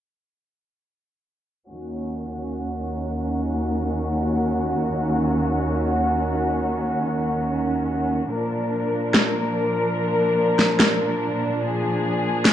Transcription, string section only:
1.69 8.27 D#2 medium
1.69 8.27 D#3 medium
1.69 8.27 C#4 medium
1.69 8.27 F#4 medium
8.31 12.53 A#2 medium
8.31 12.53 F3 medium
8.31 12.53 D4 medium
8.31 11.59 A#4 medium
11.62 12.53 G#4 medium

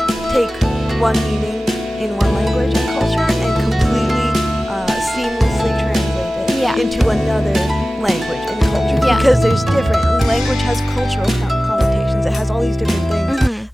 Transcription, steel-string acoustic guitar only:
0.05 0.33 E3 medium
0.05 0.33 A3 medium
0.05 0.33 B3 medium
0.05 0.32 E4 medium
0.33 0.60 A3 soft
0.33 0.60 B3 soft
0.33 0.60 E4 soft
0.60 1.13 D3 medium
0.60 1.15 A3 medium
0.60 1.16 B3 medium
0.60 1.14 F#4 medium
1.15 1.66 D3 medium
1.15 1.68 A3 medium
1.15 1.68 B3 medium
1.15 1.68 F#4 medium
1.68 2.21 D3 medium
1.68 2.24 A3 medium
1.68 2.24 B3 medium
1.68 2.22 F#4 medium
2.23 2.75 C#3 medium
2.23 2.74 E3 medium
2.23 2.75 A3 medium
2.23 2.76 B3 medium
2.23 2.76 E4 loud
2.75 3.24 E3 medium
2.75 3.26 A3 medium
2.75 3.28 B3 medium
2.75 3.27 E4 medium
3.25 3.53 E3 medium
3.25 3.54 A3 medium
3.25 3.54 B3 medium
3.25 3.52 E4 medium
3.53 3.79 A3 soft
3.53 3.80 B3 soft
3.53 3.80 E4 soft
3.79 4.33 D3 medium
3.79 4.35 A3 medium
3.79 4.36 B3 medium
3.79 4.35 F#4 medium
4.35 4.85 D3 medium
4.35 4.87 A3 medium
4.35 4.89 B3 medium
4.35 4.87 F#4 medium
4.86 5.13 D3 medium
4.86 5.14 A3 medium
4.86 5.13 B3 medium
4.86 5.13 F#4 medium
5.14 5.39 A3 soft
5.14 5.40 B3 soft
5.14 5.41 F#4 medium
5.40 5.93 C#3 medium
5.40 5.91 E3 medium
5.40 5.93 A3 medium
5.40 5.92 B3 medium
5.40 5.93 E4 medium
5.92 6.45 E3 medium
5.92 6.46 A3 medium
5.92 6.47 B3 medium
5.92 6.46 E4 medium
6.46 6.73 E3 medium
6.46 6.73 A3 medium
6.46 6.73 B3 medium
6.46 6.71 E4 medium
6.72 6.97 A3 soft
6.72 6.98 B3 medium
6.72 6.99 E4 medium
6.97 7.51 D3 medium
6.97 7.52 A3 medium
6.97 7.54 B3 loud
6.97 7.53 F#4 medium
7.53 7.80 D3 medium
7.53 7.80 A3 medium
7.53 7.79 B3 medium
7.53 7.78 F#4 medium
7.79 8.07 A3 soft
7.79 8.07 B3 soft
7.79 8.06 F#4 medium
8.07 8.59 D3 medium
8.07 8.59 A3 medium
8.07 8.60 B3 medium
8.07 8.60 F#4 medium
8.59 9.13 C#3 medium
8.59 9.11 E3 medium
8.59 9.12 A3 medium
8.59 9.13 B3 medium
8.59 9.13 E4 medium
9.13 9.40 E3 medium
9.13 9.39 A3 medium
9.13 9.39 B3 medium
9.13 9.37 E4 medium
9.38 9.65 A3 soft
9.38 9.67 B3 medium
9.38 9.66 E4 medium
9.66 10.19 E3 medium
9.66 10.20 A3 medium
9.66 10.19 B3 medium
9.66 10.21 E4 medium
10.19 10.73 G2 medium
10.19 10.73 D3 medium
10.19 10.72 G3 medium
10.19 10.73 B3 medium
10.19 10.73 D4 medium
10.19 10.74 G4 medium
10.72 11.00 G3 medium
10.72 11.01 B3 medium
10.72 11.00 D4 medium
10.72 10.99 G4 medium
11.00 11.23 G3 soft
11.00 11.24 B3 soft
11.00 11.25 D4 medium
11.00 11.26 G4 soft
11.24 11.52 G3 medium
11.24 11.53 B3 medium
11.24 11.51 D4 medium
11.24 11.51 G4 medium
11.52 11.77 G3 soft
11.52 11.78 B3 soft
11.52 11.79 D4 soft
11.52 11.79 G4 soft
11.78 12.33 C3 medium
11.78 12.31 G3 medium
11.78 12.31 C4 medium
11.78 12.32 E4 medium
11.78 12.33 G4 medium
12.32 12.60 G3 medium
12.32 12.60 C4 medium
12.32 12.60 E4 medium
12.32 12.58 G4 medium
12.59 12.86 C4 soft
12.59 12.86 E4 medium
12.59 12.87 G4 medium
12.86 13.14 G3 medium
12.86 13.14 C4 medium
12.86 13.14 E4 medium
12.86 13.12 G4 medium
13.14 13.40 C4 soft
13.14 13.40 E4 soft
13.14 13.40 G4 medium
13.39 13.47 G2 medium
13.39 13.47 D3 medium
13.39 13.47 G3 medium
13.39 13.47 B3 medium
13.39 13.47 D4 medium
13.39 13.47 G4 medium

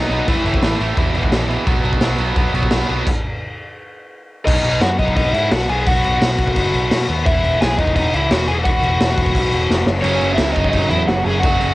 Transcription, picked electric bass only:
0.09 0.22 B1 medium
0.28 0.40 A1 medium
0.45 0.57 F#1 medium
0.62 0.74 A1 medium
0.80 0.92 A1 medium
0.97 1.09 E1 medium
1.14 1.26 E1 medium
1.32 1.56 A#1 loud
1.67 1.79 B1 medium
1.84 1.96 B1 medium
2.01 2.13 B1 loud
2.19 2.31 B1 medium
2.36 2.48 B1 medium
2.54 2.66 B1 medium
2.72 2.84 B1 medium
2.89 3.01 B1 medium
4.47 4.63 B1 loud
4.63 4.80 B1 loud
4.81 4.97 F#2 loud
4.99 5.15 B1 medium
5.17 5.33 B1 medium
5.33 5.49 G#2 loud
5.51 5.67 B1 loud
5.69 5.85 B1 medium
5.87 6.03 B1 loud
6.04 6.20 B1 loud
6.21 6.37 B1 loud
6.39 6.54 B1 medium
6.56 6.72 F#1 medium
6.74 6.89 B1 loud
6.91 7.07 B2 medium
7.09 7.24 D#2 loud
7.26 7.42 E1 loud
7.44 7.59 E1 medium
7.61 7.77 B1 medium
7.79 7.94 E1 loud
7.96 8.11 E1 loud
8.13 8.29 C#2 medium
8.30 8.46 E1 medium
8.48 8.64 E1 loud
8.65 8.81 E1 loud
8.82 8.98 E1 medium
9.00 9.16 E1 loud
9.18 9.33 E1 medium
9.35 9.51 B1 medium
9.52 9.68 E1 medium
9.69 9.85 F1 loud
9.86 10.02 F#1 loud
10.04 10.20 F#1 loud
10.21 10.37 F#1 medium
10.38 10.54 C#2 medium
10.56 10.72 F#1 medium
10.73 10.89 F#1 medium
10.90 11.06 E2 medium
11.07 11.24 F#1 medium
11.25 11.41 F#1 loud
11.44 11.59 F#1 loud
11.60 11.74 F#1 loud

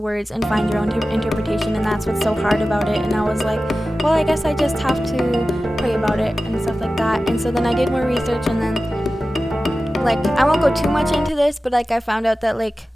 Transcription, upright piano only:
0.42 0.55 F3 medium
0.42 0.55 F4 medium
0.42 0.55 F5 medium
0.57 0.82 F3 medium
0.57 0.82 F4 medium
0.57 0.82 F5 medium
0.87 0.99 A3 medium
0.87 1.00 A4 medium
0.87 1.00 C5 medium
1.02 1.14 A3 medium
1.02 1.14 A4 medium
1.02 1.15 C5 medium
1.17 1.41 A3 medium
1.17 1.41 A4 medium
1.17 1.42 C5 medium
1.47 1.71 E3 medium
1.47 1.71 E4 medium
1.47 1.72 E5 medium
1.77 2.01 G3 medium
1.77 2.01 G4 medium
1.77 2.01 A4 medium
2.07 2.19 G3 medium
2.07 2.19 G4 medium
2.07 2.19 A4 medium
2.22 2.34 E3 medium
2.22 2.34 E4 medium
2.22 2.34 E5 medium
2.37 2.49 G3 medium
2.37 2.49 G4 medium
2.37 2.49 A4 medium
2.51 2.76 E3 medium
2.51 2.76 E4 medium
2.51 2.76 E5 medium
2.81 2.93 F3 medium
2.81 2.94 F4 medium
2.81 2.94 F5 medium
2.96 3.20 F3 medium
2.96 3.20 F4 medium
2.96 3.20 F5 medium
3.26 3.38 A3 medium
3.26 3.38 A4 medium
3.26 3.38 C5 medium
3.41 3.53 A3 medium
3.41 3.53 A4 medium
3.41 3.53 C5 medium
3.56 3.80 A3 medium
3.56 3.80 A4 medium
3.56 3.80 C5 medium
3.86 4.10 E3 medium
3.86 4.10 E4 medium
3.86 4.10 E5 medium
4.15 4.39 G3 medium
4.15 4.39 G4 medium
4.15 4.40 A4 medium
4.45 4.57 G3 medium
4.45 4.57 G4 medium
4.45 4.57 A4 medium
4.59 4.72 E3 medium
4.59 4.72 E4 medium
4.59 4.72 E5 medium
4.74 4.86 G3 medium
4.74 4.87 G4 medium
4.74 4.87 A4 medium
4.89 5.14 E3 medium
4.89 5.14 E4 medium
4.89 5.14 E5 medium
5.19 5.31 F3 medium
5.19 5.31 F4 medium
5.19 5.31 F5 medium
5.33 5.58 F3 medium
5.33 5.58 F4 medium
5.33 5.58 F5 medium
5.64 5.76 A3 medium
5.64 5.76 A4 medium
5.64 5.76 C5 medium
5.79 5.91 A3 medium
5.79 5.91 A4 medium
5.79 5.91 C5 medium
5.94 6.18 A3 medium
5.94 6.18 A4 medium
5.94 6.18 C5 medium
6.23 6.48 E3 medium
6.23 6.48 E4 medium
6.23 6.48 E5 medium
6.53 6.78 G3 medium
6.53 6.78 G4 medium
6.53 6.78 A4 medium
6.83 6.95 G3 medium
6.83 6.95 G4 medium
6.83 6.95 A4 medium
6.98 7.10 E3 medium
6.98 7.10 E4 medium
6.98 7.10 E5 medium
7.13 7.25 G3 medium
7.13 7.25 G4 medium
7.13 7.25 A4 medium
7.28 7.52 E3 medium
7.28 7.52 E4 medium
7.28 7.52 E5 medium
7.57 7.70 F3 medium
7.57 7.70 F4 medium
7.57 7.70 F5 medium
7.72 7.97 F3 medium
7.72 7.97 F4 medium
7.72 7.97 F5 medium
8.02 8.14 A3 medium
8.02 8.14 A4 medium
8.02 8.14 C5 medium
8.16 8.29 A3 medium
8.16 8.29 A4 medium
8.16 8.29 C5 medium
8.32 8.56 A3 medium
8.32 8.56 A4 medium
8.32 8.57 C5 medium
8.61 8.86 E3 medium
8.61 8.86 E4 medium
8.61 8.86 E5 medium
8.91 9.16 G3 medium
8.91 9.16 G4 medium
8.91 9.16 A4 medium
9.20 9.33 G3 medium
9.20 9.33 G4 medium
9.20 9.33 A4 medium
9.35 9.48 E3 medium
9.35 9.48 E4 medium
9.35 9.48 E5 medium
9.50 9.63 G3 medium
9.50 9.63 G4 medium
9.50 9.63 A4 medium
9.65 9.90 E3 medium
9.65 9.90 E4 medium
9.65 9.90 E5 medium
9.95 10.20 F3 medium
9.95 10.20 F4 medium
10.25 10.49 C4 medium
10.25 10.49 C5 medium
10.54 10.67 F3 medium
10.54 10.67 F4 medium
10.69 10.94 A3 medium
10.69 10.94 A4 medium
10.99 11.24 F3 medium
10.99 11.24 F4 medium

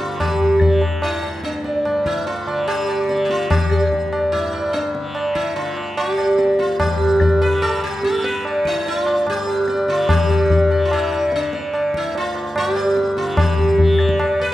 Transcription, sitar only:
0.00 0.20 F4 medium
0.21 0.78 G4 medium
0.61 0.81 D5 soft
1.03 1.41 E4 medium
1.44 1.83 D4 medium
1.65 1.84 D5 soft
1.85 2.04 D5 soft
2.06 2.26 E4 medium
2.27 2.67 F4 medium
2.48 2.67 D5 soft
2.68 3.24 G4 medium
2.89 3.08 D5 soft
3.10 3.29 D5 soft
3.25 3.30 G4 soft
3.31 3.50 F4 medium
3.50 4.08 G4 medium
3.71 3.90 D5 soft
4.12 4.32 D5 soft
4.32 4.75 E4 medium
4.53 4.72 D5 soft
4.73 5.12 D4 medium
5.15 5.34 D5 soft
5.35 5.56 E4 medium
5.56 5.97 F4 medium
5.97 6.59 G4 medium
6.20 6.38 D5 soft
6.39 6.58 D5 soft
6.59 6.79 F4 medium
6.79 7.43 G4 medium
7.21 7.41 D5 soft
7.42 7.63 B4 medium
7.62 7.83 A4 medium
7.84 8.04 G4 medium
8.04 8.23 A4 medium
8.24 8.43 B4 medium
8.47 8.65 D5 soft
8.67 8.87 E4 medium
8.87 9.00 E4 medium
8.87 9.06 D5 soft
9.00 9.29 F4 medium
9.08 9.26 D5 soft
9.30 9.89 G4 medium
9.69 9.87 D5 soft
9.88 10.10 F4 medium
9.88 10.08 D5 soft
10.10 10.67 G4 medium
10.30 10.49 D5 soft
10.51 10.70 D5 soft
10.71 10.90 D5 soft
10.85 10.92 F4 medium
10.93 11.34 E4 medium
11.12 11.31 D5 soft
11.36 11.60 D4 medium
11.54 11.73 D5 soft
11.60 11.72 C4 medium
11.74 11.93 D5 soft
11.97 12.15 E4 medium
12.17 12.57 F4 medium
12.58 13.17 G4 medium
12.77 12.95 D5 soft
13.18 13.39 F4 medium
13.39 13.96 G4 medium
14.00 14.19 D5 soft
14.20 14.39 D5 soft
14.41 14.51 B4 medium

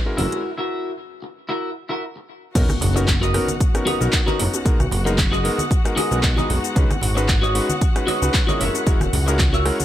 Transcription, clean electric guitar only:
0.05 muted clean electric guitar stroke soft
0.17 0.50 E4 medium
0.17 0.50 F#4 medium
0.17 0.50 A#4 loud
0.58 0.91 E4 medium
0.58 0.91 F#4 medium
0.58 0.91 A#4 medium
1.22 muted clean electric guitar stroke soft
1.49 1.69 E4 medium
1.49 1.70 F#4 medium
1.49 1.70 A#4 medium
1.89 2.02 E4 medium
1.89 2.02 F#4 medium
1.89 2.03 A#4 medium
2.16 muted clean electric guitar stroke soft
2.94 muted clean electric guitar stroke loud
3.07 muted clean electric guitar stroke soft
3.21 3.54 F#4 medium
3.21 3.54 A#4 medium
3.21 3.54 B4 medium
3.21 3.55 D#5 medium
3.86 4.07 F#4 loud
3.86 4.07 A#4 loud
3.86 4.07 B4 loud
3.86 4.07 D#5 loud
4.26 4.39 F#4 medium
4.26 4.39 A#4 medium
4.26 4.39 B4 medium
4.26 4.40 D#5 medium
4.52 muted clean electric guitar stroke soft
5.05 muted clean electric guitar stroke loud
5.17 muted clean electric guitar stroke soft
5.32 5.64 F#4 medium
5.32 5.65 G#4 medium
5.32 5.65 B4 medium
5.32 5.65 D#5 medium
5.96 6.17 F#4 loud
5.96 6.17 G#4 loud
5.96 6.17 B4 loud
5.96 6.18 D#5 loud
6.36 6.49 F#4 medium
6.36 6.49 G#4 medium
6.36 6.50 B4 medium
6.36 6.50 D#5 loud
6.63 muted clean electric guitar stroke soft
7.15 muted clean electric guitar stroke loud
7.28 muted clean electric guitar stroke soft
7.42 7.75 F#4 medium
7.42 7.75 B4 medium
7.42 7.75 C#5 medium
7.42 7.75 D#5 loud
8.07 8.27 F#4 loud
8.07 8.28 B4 loud
8.07 8.28 C#5 medium
8.07 8.28 D#5 loud
8.47 8.58 F#4 medium
8.47 8.60 B4 medium
8.47 8.59 C#5 medium
8.47 8.61 D#5 loud
8.60 9.13 F#4 loud
8.60 9.13 A#4 medium
8.60 9.13 C#5 medium
8.60 9.13 E5 loud
9.27 muted clean electric guitar stroke loud
9.39 muted clean electric guitar stroke soft
9.53 9.84 F#4 medium
9.53 9.84 A#4 medium
9.53 9.84 C#5 medium
9.53 9.84 E5 medium

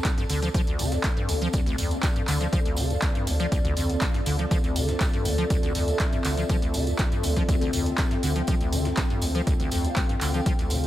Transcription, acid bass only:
0.05 0.09 D2 loud
0.18 0.24 G2 medium
0.30 0.40 D3 medium
0.42 0.49 F3 medium
0.54 0.61 F3 loud
0.67 0.81 D2 medium
0.79 0.94 D3 medium
0.92 0.99 D2 medium
1.04 1.08 D2 loud
1.17 1.30 G2 medium
1.29 1.39 D2 medium
1.42 1.48 F3 loud
1.54 1.61 D2 loud
1.66 1.76 D2 loud
1.78 1.93 F2 medium
1.91 1.98 D2 medium
2.03 2.07 D2 medium
2.16 2.23 G2 medium
2.28 2.38 D3 medium
2.41 2.47 F3 medium
2.53 2.60 F3 loud
2.65 2.79 D2 medium
2.77 2.92 D3 medium
2.90 2.97 D2 medium
3.02 3.07 D2 loud
3.15 3.29 G2 medium
3.27 3.38 D2 medium
3.40 3.46 F3 loud
3.52 3.59 D2 loud
3.65 3.75 D2 loud
3.77 3.91 F2 medium
3.89 3.96 D2 medium
4.01 4.06 D2 loud
4.14 4.21 G2 medium
4.26 4.37 D3 medium
4.39 4.46 F3 medium
4.51 4.58 F3 loud
4.64 4.77 D2 medium
4.76 4.90 D3 medium
4.89 4.95 D2 medium
5.01 5.05 D2 loud
5.13 5.27 G2 medium
5.25 5.36 D2 medium
5.38 5.45 F3 loud
5.50 5.57 D2 loud
5.63 5.73 D2 loud
5.75 5.89 F2 medium
5.88 5.94 D2 medium
6.00 6.04 D2 medium
6.13 6.19 G2 medium
6.25 6.35 D3 medium
6.37 6.44 F3 medium
6.49 6.56 F3 loud
6.62 6.76 D2 medium
6.74 6.88 D3 medium
6.87 6.94 D2 medium
6.99 7.03 D2 loud
7.12 7.25 G2 medium
7.24 7.34 D2 medium
7.37 7.43 F3 loud
7.49 7.56 D2 loud
7.61 7.71 D2 loud
7.74 7.88 F2 medium
7.86 7.93 D2 medium
7.98 8.02 D2 loud
8.11 8.18 G2 medium
8.23 8.34 D3 medium
8.36 8.42 F3 medium
8.48 8.55 F3 loud
8.61 8.74 D2 medium
8.73 8.87 D3 medium
8.85 8.92 D2 medium
8.97 9.02 D2 loud
9.10 9.24 G2 medium
9.22 9.33 D2 medium
9.35 9.41 F3 loud
9.47 9.54 D2 loud
9.60 9.70 D2 loud
9.72 9.86 F2 medium
9.85 9.91 D2 medium
9.96 10.01 D2 loud
10.09 10.16 G2 medium
10.21 10.32 D3 medium
10.34 10.41 F3 medium
10.46 10.53 F3 loud
10.59 10.72 D2 medium
10.71 10.85 D3 medium
10.84 10.87 D2 medium

